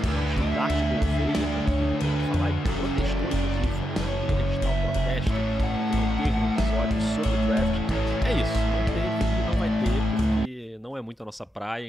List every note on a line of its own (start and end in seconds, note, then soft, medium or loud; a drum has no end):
0.04 0.54 D2 loud
0.04 2.64 D3 medium
0.04 2.67 A3 medium
0.04 2.66 D4 loud
0.04 kick loud
0.04 crash loud
0.04 crash medium
0.08 0.40 B4 loud
0.37 1.33 E5 loud
0.37 kick medium
0.37 crash soft
0.70 0.94 D2 medium
0.70 crash medium
1.02 1.27 D2 medium
1.02 kick medium
1.02 crash medium
1.34 1.60 D2 loud
1.34 1.65 D5 loud
1.34 snare loud
1.34 crash medium
1.66 1.92 D2 medium
1.66 1.99 C#5 medium
1.66 kick medium
1.66 crash medium
1.99 2.26 D2 medium
1.99 2.46 B4 medium
1.99 crash medium
2.34 2.58 F2 medium
2.34 crash medium
2.64 2.91 F#1 loud
2.64 5.25 F#2 loud
2.64 5.26 C#3 loud
2.64 5.27 F#3 medium
2.64 3.00 A4 medium
2.64 kick loud
2.64 crash medium
2.83 snare soft
2.98 3.23 F#1 loud
2.98 3.61 D5 medium
2.98 kick medium
2.98 crash soft
3.31 3.82 F#1 medium
3.31 crash medium
3.64 kick medium
3.64 crash medium
3.96 4.22 F#1 loud
3.96 4.32 C#5 medium
3.96 snare loud
3.96 crash medium
4.29 4.54 F#1 medium
4.29 kick medium
4.29 crash soft
4.34 4.65 C#5 medium
4.62 4.87 F#1 medium
4.62 crash medium
4.66 5.10 E5 medium
4.94 5.20 F#1 medium
4.94 crash medium
5.26 5.76 A1 loud
5.26 7.87 A2 medium
5.26 7.87 E3 medium
5.26 7.91 A3 loud
5.26 kick loud
5.26 crash medium
5.31 5.63 C#5 loud
5.60 6.63 F#5 loud
5.60 kick medium
5.60 crash soft
5.92 6.18 A1 loud
5.92 crash medium
6.25 6.50 A1 medium
6.25 kick loud
6.25 crash medium
6.56 6.83 A1 loud
6.56 6.88 E5 loud
6.56 snare loud
6.56 crash medium
6.91 7.16 A1 medium
6.91 7.23 D5 medium
6.91 kick medium
6.91 crash medium
7.23 7.49 A1 medium
7.23 7.69 C#5 medium
7.23 crash medium
7.57 7.82 E1 medium
7.57 crash medium
7.88 8.14 A1 medium
7.88 10.45 A2 medium
7.88 10.45 E3 loud
7.88 10.45 A3 loud
7.88 8.24 C#5 medium
7.88 kick loud
7.88 crash medium
8.06 snare soft
8.22 8.47 A1 loud
8.22 8.87 E5 loud
8.22 kick medium
8.22 crash soft
8.54 9.04 A1 medium
8.54 crash medium
8.87 9.54 E5 medium
8.87 kick medium
8.87 crash medium
9.21 9.45 A1 loud
9.21 snare loud
9.21 crash medium
9.53 9.77 A1 medium
9.53 9.82 D5 medium
9.53 kick medium
9.53 crash medium
9.86 10.10 A1 medium
9.86 crash medium
10.19 10.43 C#2 medium
10.19 crash medium